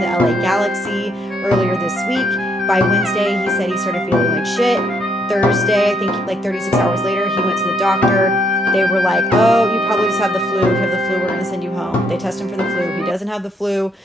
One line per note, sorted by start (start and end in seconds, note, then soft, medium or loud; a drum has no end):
0.00 1.53 C3 medium
0.00 1.52 G3 medium
0.00 0.22 F4 medium
0.00 0.25 F5 medium
0.20 1.04 C4 medium
0.20 1.09 C5 medium
0.20 frame drum medium
0.42 frame drum soft
0.85 frame drum medium
1.07 frame drum soft
1.30 1.54 C#5 medium
1.51 6.71 C3 medium
1.51 6.71 G3 medium
1.51 1.73 D#5 medium
1.51 frame drum medium
1.73 1.94 D#5 medium
1.73 frame drum soft
1.96 2.17 F5 loud
2.16 2.37 G5 loud
2.16 frame drum medium
2.38 2.60 G#5 loud
2.38 frame drum soft
2.59 2.81 G5 medium
2.59 frame drum soft
2.81 3.07 G5 loud
2.81 frame drum medium
3.03 3.28 D#5 loud
3.03 frame drum soft
3.26 3.46 F5 medium
3.46 3.56 G5 loud
3.46 frame drum medium
3.68 3.90 D#5 medium
3.68 frame drum soft
3.93 4.02 F5 loud
4.12 4.39 G5 loud
4.12 frame drum medium
4.35 4.58 G#5 medium
4.35 frame drum soft
4.57 4.88 D#5 medium
4.77 frame drum medium
4.89 4.98 F5 medium
5.00 5.30 D#5 medium
5.00 frame drum soft
5.21 frame drum soft
5.34 5.43 G5 medium
5.43 5.74 G5 loud
5.43 frame drum loud
5.65 frame drum soft
5.76 5.85 D#5 medium
5.86 6.22 D#5 medium
5.86 frame drum soft
6.08 frame drum medium
6.31 frame drum soft
6.51 6.74 C#5 medium
6.71 11.92 C3 medium
6.71 11.93 G3 medium
6.71 8.07 D#4 medium
6.71 8.04 D#5 loud
6.71 frame drum loud
6.94 frame drum soft
7.37 frame drum medium
7.60 frame drum soft
7.81 frame drum soft
8.02 9.37 G4 loud
8.02 9.33 G5 loud
8.02 frame drum medium
8.24 frame drum soft
8.67 frame drum medium
8.88 frame drum soft
9.10 frame drum soft
9.31 10.67 D#4 medium
9.31 10.62 D#5 loud
9.31 frame drum loud
9.54 frame drum soft
9.98 frame drum medium
10.19 frame drum soft
10.40 frame drum soft
10.62 11.46 C4 medium
10.62 11.47 C5 medium
10.62 frame drum medium
11.07 frame drum soft
11.29 frame drum medium
11.50 frame drum soft
11.92 13.11 C3 medium
11.92 13.11 G3 medium
11.92 frame drum medium
12.38 frame drum soft
12.59 12.82 C5 medium
12.59 frame drum medium
12.80 13.03 C#5 medium
13.02 13.11 D#5 loud